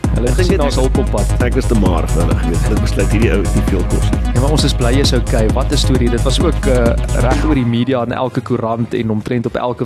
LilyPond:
<<
  \new Staff \with { instrumentName = "Acid bass" } { \clef bass \time 4/4 \key gis \minor \tempo 4 = 132 gis,16 gis,16 b,16 gis,16 gis,16 b16 gis,16 b,16 gis16 gis,16 b,16 gis,16 gis,16 gis,16 gis,16 b,16 | gis,16 gis,16 b,16 gis,16 gis,16 b16 gis,16 b,16 gis16 gis,16 b,16 gis,16 gis,16 gis,16 gis,16 b,16 | gis,16 gis,16 b,16 gis,16 gis,16 b16 gis,16 b,16 gis16 gis,16 b,16 gis,16 gis,16 gis,16 gis,16 b,16 | gis,16 gis,16 b,16 gis,16 gis,16 b16 gis,16 b,16 gis16 gis,16 gis16 ais,16 b,16 b,16 b,16 b,16 |
gis,8 r2. r8 | }
  \new Staff \with { instrumentName = "Synth drone" } { \clef bass \time 4/4 \key gis \minor gis,1~ | gis,1~ | gis,1~ | gis,1 |
r1 | }
  \new Staff \with { instrumentName = "Sub bass" } { \clef bass \time 4/4 \key gis \minor r8 gis,,16 gis,,16 r8 gis,,16 gis,,16 r8 gis,,16 gis,,16 r8 gis,,16 gis,,16 | r8 gis,,16 gis,,16 r8 gis,,16 gis,,16 r8 gis,,16 gis,,16 r8 gis,,16 gis,,16 | r8 gis,,16 gis,,16 r8 gis,,16 gis,,16 r8 gis,,16 gis,,16 r8 gis,,16 gis,,16 | r8 gis,,16 gis,,16 r8 gis,,16 gis,,16 r8 gis,,16 gis,,16 r8 gis,,16 gis,,16 |
gis,,8 r2. r8 | }
  \new DrumStaff \with { instrumentName = "Drums" } \drummode { \time 4/4 <hh bd>16 hh16 hho16 hh16 <hh bd>16 hh16 hho16 hh16 <hh bd>16 hh16 hho16 hh16 <hh bd>16 hh16 hho16 hh16 | <hh bd>16 hh16 hho16 hh16 <hh bd>16 hh16 hho16 hh16 <hh bd>16 hh16 hho16 hh16 <hh bd>16 hh16 hho16 hh16 | <hh bd>16 hh16 hho16 hh16 <hh bd>16 hh16 hho16 hh16 <hh bd>16 hh16 hho16 hh16 <hh bd>16 hh16 hho16 hh16 | <hh bd>16 hh16 hho16 hh16 <hh bd>16 hh16 hho16 hh16 <hh bd>16 hh16 hho16 hh16 <hh bd>16 hh16 hho16 hh16 |
sn4 r4 r4 r4 | }
>>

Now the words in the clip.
Hulle het gesien ons hulp op pad. Ek was te maar vir hulle gewees. Hulle besluit hierdie ou het nie veel kos nie. Ja, maar ons is bly jy's okay. Wat 'n storie. Dit was ook uh, reg oor die media en elke koerant en omtrent op elke